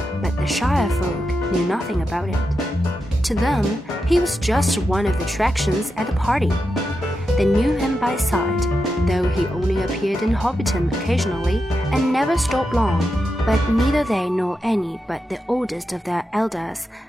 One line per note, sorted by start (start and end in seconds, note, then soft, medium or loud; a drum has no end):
0.00 0.15 A3 medium
0.00 0.15 D4 medium
0.00 0.50 D4 medium
0.00 0.15 F4 medium
0.00 0.15 B4 medium
0.12 0.23 G2 medium
0.24 muted clean electric guitar stroke soft
0.24 kick medium
0.24 closed hi-hat medium
0.37 0.49 D2 medium
0.37 0.49 A3 soft
0.37 0.50 D4 soft
0.37 0.51 F4 soft
0.37 0.50 D5 medium
0.50 0.75 D4 medium
0.50 muted clean electric guitar stroke soft
0.50 snare loud
0.50 closed hi-hat medium
0.63 0.75 F2 medium
0.63 muted clean electric guitar stroke soft
0.63 kick medium
0.63 closed hi-hat soft
0.76 1.01 F4 medium
0.76 closed hi-hat medium
0.89 1.01 F#1 medium
0.89 1.01 A3 medium
0.89 1.02 D4 medium
0.89 1.02 F4 medium
0.89 1.03 B4 medium
0.89 kick loud
1.02 1.26 G1 medium
1.02 1.23 A3 medium
1.02 1.16 D4 medium
1.02 2.03 F4 medium
1.02 1.15 F4 medium
1.02 1.15 B4 medium
1.02 closed hi-hat loud
1.16 muted clean electric guitar stroke soft
1.29 muted clean electric guitar stroke soft
1.29 kick medium
1.29 closed hi-hat medium
1.42 1.54 A1 medium
1.42 1.55 A3 medium
1.42 1.55 D4 soft
1.42 1.55 F4 medium
1.42 1.54 B4 medium
1.42 snare soft
1.54 snare loud
1.54 closed hi-hat medium
1.68 muted clean electric guitar stroke soft
1.80 1.97 A3 medium
1.80 1.93 D4 medium
1.80 1.93 F4 medium
1.80 1.92 B4 medium
1.80 muted fingered electric bass stroke medium
1.80 closed hi-hat medium
1.94 2.06 G1 medium
1.94 muted clean electric guitar stroke soft
1.94 kick medium
2.06 muted clean electric guitar stroke soft
2.06 muted fingered electric bass stroke soft
2.06 closed hi-hat medium
2.20 2.32 G2 medium
2.20 muted clean electric guitar stroke soft
2.33 2.49 A3 medium
2.33 2.46 D4 medium
2.33 2.46 F4 loud
2.33 2.45 B4 medium
2.33 kick medium
2.33 closed hi-hat medium
2.46 2.58 D2 medium
2.46 muted clean electric guitar stroke soft
2.58 2.75 A3 medium
2.58 2.72 D4 medium
2.58 2.71 F4 medium
2.58 2.71 B4 medium
2.58 snare loud
2.58 closed hi-hat medium
2.72 2.84 F2 medium
2.72 muted clean electric guitar stroke soft
2.84 2.98 A3 medium
2.84 2.98 D4 medium
2.84 2.97 F4 medium
2.84 2.97 B4 medium
2.84 closed hi-hat medium
2.98 3.10 G#1 medium
2.98 muted clean electric guitar stroke soft
2.98 snare soft
3.11 3.34 A1 loud
3.11 kick loud
3.11 closed hi-hat loud
3.37 3.53 A3 medium
3.37 3.54 D4 medium
3.37 3.54 G4 medium
3.37 3.54 B4 loud
3.37 kick medium
3.37 closed hi-hat medium
3.50 3.62 D2 medium
3.50 snare soft
3.63 snare loud
3.63 closed hi-hat loud
3.77 muted clean electric guitar stroke soft
3.89 4.09 A3 loud
3.89 4.02 D4 medium
3.89 4.02 G4 medium
3.89 4.01 B4 loud
3.89 muted fingered electric bass stroke medium
3.89 closed hi-hat medium
4.02 4.14 A1 medium
4.02 muted clean electric guitar stroke soft
4.02 kick medium
4.15 4.32 A3 medium
4.15 4.32 D4 medium
4.15 4.32 G4 medium
4.15 4.33 B4 medium
4.15 muted fingered electric bass stroke soft
4.15 closed hi-hat medium
4.28 4.40 A2 medium
4.42 muted clean electric guitar stroke soft
4.42 kick medium
4.42 closed hi-hat medium
4.54 4.66 F2 medium
4.54 4.66 A3 medium
4.54 4.67 D4 medium
4.54 4.67 G4 medium
4.54 4.67 D5 medium
4.68 muted fingered electric bass stroke soft
4.68 muted clean electric guitar stroke soft
4.68 snare loud
4.68 closed hi-hat medium
4.81 4.92 G2 medium
4.81 muted clean electric guitar stroke soft
4.81 kick medium
4.93 closed hi-hat medium
5.06 5.18 G#1 medium
5.06 5.19 A3 medium
5.06 5.19 D4 medium
5.06 5.20 G4 medium
5.06 5.20 B4 medium
5.06 kick medium
5.19 5.43 A1 loud
5.19 5.36 A3 medium
5.19 5.33 D4 medium
5.19 5.32 G4 loud
5.19 5.32 B4 medium
5.19 closed hi-hat loud
5.33 muted clean electric guitar stroke soft
5.46 muted clean electric guitar stroke soft
5.46 kick medium
5.46 closed hi-hat medium
5.59 5.70 D2 medium
5.59 5.72 A3 soft
5.59 5.72 D4 medium
5.59 5.72 G4 medium
5.59 5.72 B4 medium
5.59 snare soft
5.71 snare loud
5.71 closed hi-hat medium
5.85 muted clean electric guitar stroke medium
5.98 6.14 A3 medium
5.98 6.11 D4 medium
5.98 6.11 G4 loud
5.98 6.11 B4 medium
5.98 muted fingered electric bass stroke soft
5.98 closed hi-hat medium
6.11 6.23 A1 medium
6.11 muted clean electric guitar stroke soft
6.11 kick medium
6.23 6.35 A2 medium
6.23 muted clean electric guitar stroke soft
6.23 closed hi-hat medium
6.37 6.48 F2 medium
6.50 6.63 A3 medium
6.50 6.58 D4 medium
6.50 6.63 D4 medium
6.50 6.63 G4 medium
6.50 6.62 B4 medium
6.50 kick medium
6.50 closed hi-hat medium
6.63 6.74 G2 medium
6.63 muted clean electric guitar stroke soft
6.76 6.92 A3 medium
6.76 7.13 D4 loud
6.76 6.89 D4 medium
6.76 6.89 G4 medium
6.76 6.88 B4 medium
6.76 snare loud
6.76 closed hi-hat medium
6.89 7.02 E1 medium
6.89 muted clean electric guitar stroke soft
6.89 closed hi-hat soft
7.02 7.13 F1 medium
7.02 7.15 A3 medium
7.02 7.15 D4 medium
7.02 7.15 G4 medium
7.02 7.14 A4 medium
7.02 7.14 B4 medium
7.02 open hi-hat medium
7.15 7.26 F#1 medium
7.15 muted clean electric guitar stroke soft
7.28 7.51 G1 loud
7.28 7.81 B4 loud
7.28 kick loud
7.28 closed hi-hat loud
7.54 7.70 A3 medium
7.54 7.71 D4 medium
7.54 7.71 F4 medium
7.54 7.71 B4 medium
7.54 kick medium
7.54 closed hi-hat medium
7.67 7.79 A1 medium
7.67 snare soft
7.79 8.31 A4 loud
7.79 snare loud
7.79 closed hi-hat loud
7.93 muted clean electric guitar stroke medium
8.06 8.26 A3 medium
8.06 8.20 D4 medium
8.06 8.19 F4 medium
8.06 8.19 B4 loud
8.06 muted fingered electric bass stroke soft
8.06 closed hi-hat medium
8.19 8.31 G1 medium
8.19 muted clean electric guitar stroke soft
8.19 kick medium
8.19 closed hi-hat soft
8.32 8.49 A3 medium
8.32 8.49 D4 medium
8.32 8.80 F4 loud
8.32 8.49 F4 medium
8.32 8.50 B4 medium
8.32 muted fingered electric bass stroke soft
8.32 closed hi-hat medium
8.45 8.57 G2 medium
8.58 muted clean electric guitar stroke soft
8.58 kick medium
8.58 closed hi-hat medium
8.71 8.82 D2 medium
8.71 8.84 A3 soft
8.71 8.84 D4 medium
8.71 8.84 F4 medium
8.71 8.84 D5 medium
8.84 9.11 F4 medium
8.84 muted clean electric guitar stroke soft
8.84 snare loud
8.84 closed hi-hat medium
8.97 9.09 F2 medium
8.97 muted clean electric guitar stroke soft
8.97 kick medium
9.09 9.34 G4 medium
9.09 closed hi-hat medium
9.23 9.35 F#1 medium
9.23 9.35 A3 medium
9.23 9.36 D4 medium
9.23 9.36 F4 medium
9.23 9.37 B4 medium
9.23 kick medium
9.35 9.59 G1 loud
9.35 9.53 A3 medium
9.35 9.50 D4 medium
9.35 9.49 F4 medium
9.35 10.36 G4 loud
9.35 9.49 B4 medium
9.35 closed hi-hat medium
9.50 muted clean electric guitar stroke soft
9.62 muted clean electric guitar stroke soft
9.62 kick medium
9.62 closed hi-hat medium
9.75 9.87 A1 medium
9.75 9.89 A3 medium
9.75 9.89 D4 medium
9.75 9.89 F4 medium
9.75 9.88 B4 medium
9.75 snare soft
9.88 snare loud
9.88 closed hi-hat loud
10.01 muted clean electric guitar stroke soft
10.14 10.30 A3 medium
10.14 10.27 D4 medium
10.14 10.26 F4 medium
10.14 10.26 B4 loud
10.14 muted fingered electric bass stroke medium
10.14 closed hi-hat medium
10.27 10.39 G1 medium
10.27 muted clean electric guitar stroke soft
10.27 kick medium
10.40 muted clean electric guitar stroke soft
10.40 muted fingered electric bass stroke soft
10.40 closed hi-hat medium
10.53 10.65 G2 loud
10.53 muted clean electric guitar stroke soft
10.66 10.82 A3 medium
10.66 10.79 D4 loud
10.66 10.78 F4 loud
10.66 10.78 B4 loud
10.66 kick medium
10.66 closed hi-hat medium
10.79 10.91 D2 medium
10.79 muted clean electric guitar stroke soft
10.92 11.09 A3 medium
10.92 11.06 D4 medium
10.92 11.05 F4 medium
10.92 11.05 B4 medium
10.92 snare loud
10.92 closed hi-hat medium
11.05 11.17 F2 medium
11.05 muted clean electric guitar stroke soft
11.05 closed hi-hat medium
11.18 11.31 A3 medium
11.18 11.31 D4 medium
11.18 11.31 F4 medium
11.18 11.97 G4 loud
11.18 11.31 B4 medium
11.18 closed hi-hat medium
11.31 11.43 G#1 medium
11.31 muted clean electric guitar stroke soft
11.44 11.67 A1 loud
11.44 kick loud
11.44 closed hi-hat loud
11.70 11.87 A3 medium
11.70 11.87 D4 medium
11.70 11.87 G4 medium
11.70 11.88 B4 medium
11.70 kick medium
11.70 closed hi-hat medium
11.83 11.95 D2 loud
11.83 snare soft
11.95 12.23 A4 loud
11.95 snare loud
11.95 closed hi-hat loud
12.09 muted clean electric guitar stroke medium
12.21 12.39 A3 medium
12.21 14.16 D4 loud
12.21 12.35 D4 medium
12.21 12.35 G4 medium
12.21 12.34 B4 medium
12.21 muted fingered electric bass stroke soft
12.21 closed hi-hat medium
12.35 12.47 A1 medium
12.35 muted clean electric guitar stroke soft
12.35 kick medium
12.35 closed hi-hat soft
12.48 12.65 A3 medium
12.48 12.65 D4 medium
12.48 12.65 G4 medium
12.48 12.66 B4 loud
12.48 muted fingered electric bass stroke soft
12.48 closed hi-hat medium
12.62 12.73 A2 loud
12.74 muted clean electric guitar stroke soft
12.74 kick medium
12.74 closed hi-hat medium
12.87 12.99 F2 medium
12.87 12.99 A3 medium
12.87 12.99 D4 medium
12.87 13.00 G4 medium
12.87 13.00 D5 medium
13.00 muted clean electric guitar stroke soft
13.00 muted fingered electric bass stroke soft
13.00 snare loud
13.00 closed hi-hat medium
13.13 13.25 G2 medium
13.13 muted clean electric guitar stroke soft
13.13 kick medium
13.13 closed hi-hat soft
13.25 closed hi-hat medium
13.39 13.51 G#1 medium
13.39 13.51 A3 medium
13.39 13.52 D4 medium
13.39 13.52 G4 medium
13.39 13.52 B4 medium
13.39 kick medium
13.52 13.70 A1 loud
13.52 13.70 A3 loud
13.52 13.70 D4 medium
13.52 13.66 D4 loud
13.52 13.70 G4 loud
13.52 13.71 B4 loud
13.52 kick loud
13.52 snare loud
13.52 crash medium
13.78 13.96 A1 medium
13.78 13.97 A3 loud
13.78 13.92 D4 loud
13.78 13.97 D4 loud
13.78 13.96 G4 medium
13.78 13.96 B4 medium
13.78 kick loud
13.78 snare loud